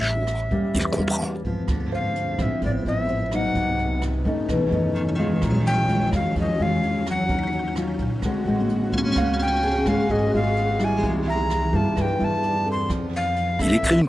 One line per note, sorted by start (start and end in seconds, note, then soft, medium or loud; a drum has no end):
0.00 0.47 A1 medium
0.00 0.73 A2 soft
0.00 0.48 G3 soft
0.00 0.48 C#4 medium
0.00 1.22 E5 medium
0.00 closed hi-hat soft
0.27 cross-stick medium
0.27 closed hi-hat soft
0.51 0.62 E2 medium
0.51 0.94 G3 medium
0.51 0.94 A#3 medium
0.51 0.95 C#4 medium
0.51 kick soft
0.51 closed hi-hat soft
0.74 0.96 E2 medium
0.74 1.66 E3 soft
0.74 kick soft
0.74 cross-stick soft
0.74 closed hi-hat soft
0.98 1.64 E2 medium
0.98 1.41 G3 medium
0.98 1.41 A#3 medium
0.98 1.42 C#4 medium
0.98 closed hi-hat soft
1.21 closed hi-hat soft
1.45 2.35 F3 soft
1.45 2.35 C4 soft
1.45 kick soft
1.45 closed hi-hat soft
1.68 2.34 D2 medium
1.68 2.60 D3 soft
1.68 kick medium
1.68 cross-stick medium
1.68 closed hi-hat soft
1.91 3.08 C5 soft
1.91 2.44 F5 medium
1.91 closed hi-hat soft
2.16 closed hi-hat soft
2.39 2.49 A1 medium
2.39 2.82 F3 medium
2.39 2.82 C4 medium
2.39 2.82 E4 medium
2.39 2.63 E5 medium
2.39 kick soft
2.39 cross-stick medium
2.39 closed hi-hat soft
2.62 2.83 A1 medium
2.62 3.54 A2 soft
2.62 2.71 D5 medium
2.62 kick soft
2.62 closed hi-hat soft
2.85 3.51 A1 medium
2.85 3.28 F3 medium
2.85 3.29 C4 medium
2.85 3.29 E4 medium
2.85 3.37 E5 medium
2.85 closed hi-hat soft
3.08 3.75 C5 soft
3.08 closed hi-hat soft
3.31 4.22 F#3 soft
3.31 4.22 A#3 medium
3.31 4.22 D#4 medium
3.31 4.04 F#5 medium
3.31 cross-stick medium
3.31 closed hi-hat soft
3.55 4.21 C2 medium
3.55 4.47 C3 soft
3.55 kick medium
3.55 closed hi-hat soft
3.79 closed hi-hat soft
4.02 cross-stick medium
4.02 closed hi-hat soft
4.25 4.36 F#2 medium
4.25 4.68 A3 medium
4.25 4.69 C#4 medium
4.25 4.69 D#4 medium
4.25 kick medium
4.25 closed hi-hat soft
4.49 4.70 B1 medium
4.49 5.40 B2 soft
4.49 kick soft
4.49 cross-stick medium
4.49 closed hi-hat soft
4.71 5.38 F#2 medium
4.71 5.15 A3 medium
4.71 5.15 C#4 medium
4.71 5.15 D#4 medium
4.71 closed hi-hat soft
4.95 closed hi-hat soft
5.19 5.87 G#3 medium
5.19 5.87 C#4 soft
5.19 5.88 F4 medium
5.19 5.62 D#5 soft
5.19 closed hi-hat soft
5.42 6.08 A#1 medium
5.42 6.33 A#2 medium
5.42 kick medium
5.42 cross-stick medium
5.42 closed hi-hat soft
5.65 6.10 G5 loud
5.65 closed hi-hat soft
5.88 6.55 G#3 soft
5.88 6.55 C#4 medium
5.88 6.55 F4 medium
5.88 closed hi-hat soft
6.12 6.23 F2 medium
6.12 6.36 F5 medium
6.12 kick soft
6.12 cross-stick medium
6.12 closed hi-hat soft
6.36 6.57 F2 medium
6.36 7.27 F3 soft
6.36 kick soft
6.36 closed hi-hat soft
6.40 6.64 D#5 medium
6.59 7.25 F2 medium
6.59 7.02 G#3 medium
6.59 7.03 C#4 medium
6.59 7.03 F4 medium
6.59 7.07 F5 medium
6.59 closed hi-hat soft
6.83 closed hi-hat soft
7.06 7.73 F#3 medium
7.06 7.73 C#4 soft
7.06 cross-stick medium
7.06 closed hi-hat soft
7.10 7.74 F#5 medium
7.29 7.95 D#2 medium
7.29 8.21 D#3 soft
7.29 kick medium
7.29 closed hi-hat soft
7.52 closed hi-hat soft
7.76 8.08 F#3 soft
7.76 8.08 C#4 soft
7.76 8.08 F4 medium
7.76 cross-stick medium
7.76 closed hi-hat soft
7.99 8.10 A#1 medium
7.99 kick medium
7.99 closed hi-hat soft
8.22 8.44 D2 medium
8.22 9.15 D3 soft
8.22 8.43 G#3 soft
8.22 8.43 C4 soft
8.22 8.44 F#4 soft
8.22 kick soft
8.22 cross-stick medium
8.22 closed hi-hat soft
8.46 9.12 A1 medium
8.46 8.90 G#3 medium
8.46 8.90 C4 soft
8.46 8.90 F#4 medium
8.46 closed hi-hat soft
8.69 closed hi-hat soft
8.92 9.59 G#3 soft
8.92 9.59 A#3 medium
8.92 9.60 F4 medium
8.92 kick soft
8.92 closed hi-hat soft
9.15 9.82 C#2 medium
9.15 10.07 C#3 soft
9.15 10.40 F5 soft
9.15 kick medium
9.15 cross-stick medium
9.15 closed hi-hat soft
9.40 9.90 G5 medium
9.40 closed hi-hat soft
9.62 closed hi-hat soft
9.86 9.97 G#1 medium
9.86 10.30 G#3 medium
9.86 10.30 A#3 medium
9.86 10.30 F4 medium
9.86 10.13 F5 medium
9.86 kick medium
9.86 cross-stick medium
9.86 closed hi-hat soft
10.09 10.31 G#1 medium
10.09 11.01 G#2 soft
10.09 10.34 D#5 medium
10.09 kick medium
10.09 closed hi-hat soft
10.33 11.00 G#1 medium
10.33 10.76 G#3 medium
10.33 10.76 A#3 medium
10.33 10.77 F4 medium
10.33 11.23 D#5 soft
10.33 10.86 F5 medium
10.33 closed hi-hat soft
10.56 closed hi-hat soft
10.79 11.69 G3 medium
10.79 11.69 A#3 medium
10.79 11.69 E4 medium
10.79 cross-stick soft
10.79 closed hi-hat soft
10.84 11.05 G#5 medium
11.02 11.69 C2 medium
11.02 11.94 C3 soft
11.02 kick medium
11.02 closed hi-hat soft
11.27 12.50 E5 soft
11.27 11.77 A#5 medium
11.27 closed hi-hat soft
11.50 cross-stick medium
11.50 closed hi-hat soft
11.73 11.84 G2 medium
11.73 12.16 G3 medium
11.73 12.16 A#3 medium
11.73 12.17 E4 medium
11.73 12.03 A5 medium
11.73 kick soft
11.73 closed hi-hat soft
11.96 12.87 G2 soft
11.96 12.19 G2 medium
11.96 kick soft
11.96 cross-stick soft
11.96 closed hi-hat soft
12.01 12.26 G5 medium
12.19 12.87 G2 medium
12.19 12.62 G3 medium
12.19 12.63 A#3 medium
12.19 12.63 E4 medium
12.19 closed hi-hat soft
12.24 12.69 A5 medium
12.43 13.09 D5 soft
12.43 closed hi-hat soft
12.66 13.56 C4 soft
12.66 13.56 A4 medium
12.66 closed hi-hat soft
12.71 12.91 C6 medium
12.89 13.56 F2 medium
12.89 13.80 F3 soft
12.89 kick medium
12.89 cross-stick medium
12.89 closed hi-hat soft
13.13 13.63 F5 loud
13.13 closed hi-hat soft
13.36 closed hi-hat soft
13.59 13.71 C2 medium
13.59 14.02 C4 medium
13.59 14.02 E4 medium
13.59 14.02 A4 medium
13.59 14.02 E5 medium
13.59 kick soft
13.59 cross-stick medium
13.59 closed hi-hat soft
13.82 14.02 C2 medium
13.82 14.02 C3 soft
13.82 kick medium
13.82 closed hi-hat soft